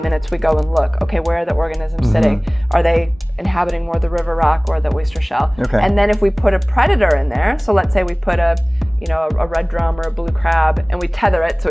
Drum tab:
HH |-x-x-x-x|-x-x-x-x|-x-x-x-x|-x-x-x-x|
BD |o-o-o-o-|o-o-o-o-|o-o-o-o-|o-o-o-o-|

HH |-x-x-x-x|-x-x-x-x|
BD |o-o-o-o-|o-o-o-o-|